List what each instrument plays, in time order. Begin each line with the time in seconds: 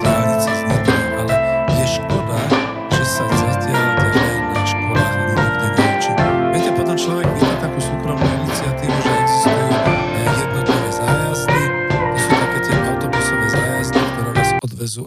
Already playing: clean electric guitar F3 A3 D4
0.02 fingered electric bass A1, clean electric guitar A2 E4 E5, synth keys A3 A#3 E4, kick, closed hi-hat
0.07 synth keys C4 A4
0.29 clean electric guitar A3
0.46 clean electric guitar E4 D5, closed hi-hat
0.70 fingered electric bass A1, clean electric guitar C4, kick, closed hi-hat
0.85 fingered electric bass E2, clean electric guitar E3 C5, snare, closed hi-hat
1.12 clean electric guitar E4
1.27 fingered electric bass C2, clean electric guitar C4 E5, closed hi-hat
1.52 clean electric guitar E4
1.68 fingered electric bass E2, clean electric guitar A2 E4, kick, closed hi-hat
1.92 clean electric guitar A3, closed hi-hat
2.10 fingered electric bass A1, clean electric guitar E4, kick, closed hi-hat
2.34 clean electric guitar C4, snare
2.49 clean electric guitar E3 D5, snare, closed hi-hat
2.75 clean electric guitar E4
2.91 fingered electric bass F1, clean electric guitar C4 C5, kick, closed hi-hat
3.15 clean electric guitar E4
3.29 fingered electric bass G1, clean electric guitar G2 D4, synth keys A#3 D4 F4, kick, closed hi-hat
3.34 synth keys A5
3.56 clean electric guitar F3
3.73 clean electric guitar D4 A#4, closed hi-hat
3.97 fingered electric bass G1, clean electric guitar A#3, kick
4.12 fingered electric bass D2, clean electric guitar D3, snare, closed hi-hat
4.37 clean electric guitar D4
4.54 fingered electric bass G1, clean electric guitar A#3 D5, closed hi-hat
4.78 clean electric guitar D4
4.94 fingered electric bass G1, clean electric guitar G2 D4 C5, kick, closed hi-hat
5.19 clean electric guitar F3
5.36 fingered electric bass F1, clean electric guitar D4 A#4, kick, closed hi-hat
5.60 clean electric guitar A#3
5.76 clean electric guitar D3 G4, snare, closed hi-hat
6.01 clean electric guitar D4
6.17 fingered electric bass F1, clean electric guitar F2 F4, synth keys A3 C4 E5, kick, closed hi-hat
6.21 synth keys F4
6.28 synth keys G4
6.42 clean electric guitar C4
6.59 clean electric guitar F2 C4, closed hi-hat
7.00 clean electric guitar C4, closed hi-hat
7.24 fingered electric bass F1, clean electric guitar A3, kick
7.39 fingered electric bass C2, clean electric guitar C3, snare, closed hi-hat
7.65 clean electric guitar C4
7.81 fingered electric bass C2, clean electric guitar A3, closed hi-hat
8.06 clean electric guitar C4
8.21 fingered electric bass E2, clean electric guitar C4, kick, snare
8.46 clean electric guitar E3, snare
8.62 fingered electric bass C2, clean electric guitar C4
8.87 clean electric guitar A3, snare
9.04 clean electric guitar C3 A4, synth keys A5, snare
9.28 clean electric guitar C4
9.43 fingered electric bass A1, synth keys A3 C4 E4 A4 E5, clean electric guitar A3, snare
9.69 clean electric guitar C4, snare
9.83 fingered electric bass A#1, clean electric guitar A#2, synth keys C4 D4 F4, kick, crash
9.87 clean electric guitar D5, synth keys A5
10.26 clean electric guitar F3 A#4, kick, closed hi-hat
10.50 fingered electric bass A#1
10.66 clean electric guitar D4, snare, closed hi-hat
11.08 fingered electric bass A#1, clean electric guitar A#4, kick, closed hi-hat
11.48 fingered electric bass A#2, clean electric guitar F3 C5, kick, closed hi-hat
11.90 fingered electric bass A#1, clean electric guitar D4, kick, closed hi-hat
12.05 clean electric guitar A#4
12.15 snare
12.29 fingered electric bass A#1, clean electric guitar F3 A#4, snare, closed hi-hat
12.69 fingered electric bass C2, clean electric guitar C3, synth keys A#3 D4 F4, kick, closed hi-hat
12.74 synth keys G4
13.12 fingered electric bass C2, clean electric guitar C3 A#4, closed hi-hat
13.53 clean electric guitar A#3, kick, closed hi-hat
13.78 fingered electric bass C2
13.93 clean electric guitar G4, snare, closed hi-hat
14.35 fingered electric bass A#1, clean electric guitar F4 G4, kick, closed hi-hat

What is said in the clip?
diálnice z Nitry, ale je škoda, že sa zatiaľ ďalej na školách ani nikde neučí. Viete, potom človek víta takú súkromnú iniciatívu, že existujú e, jednodňové zájazdy, to sú také tie autobusové zájazdy, ktoré vás odvezú